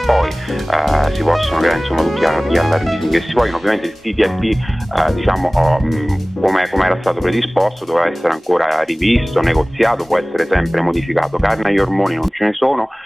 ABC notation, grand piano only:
X:1
M:4/4
L:1/8
Q:"Swing" 1/4=214
K:G#m
V:1 name="Grand piano"
z3 [G,CFB] z2 [G,CFc]2- | [G,CFc] z2 [F,B,EA] z2 [G,CFc]2- | [G,CFc] [G,CFB] z6 | z2 [A,DGc] z4 z |
z4 [F,B,EA] z3 | z4 z [G,CFB] z2 | [G,CFB] z2 [G,CFB] z4 | z [G,CFB] z6 |
z [B,EAd]3 z4 | [G,CFB]4- [G,CFB] z3 | z8 |]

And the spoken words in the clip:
Poi eh, si possono creare insomma, tutti gli allarmismi che si vogliono, ovviamente il TTIP eh, diciamo, oh, come, era stato predisposto doveva essere ancora rivisto, negoziato, può essere sempre modificato. Carne agli ormoni non ce ne sono,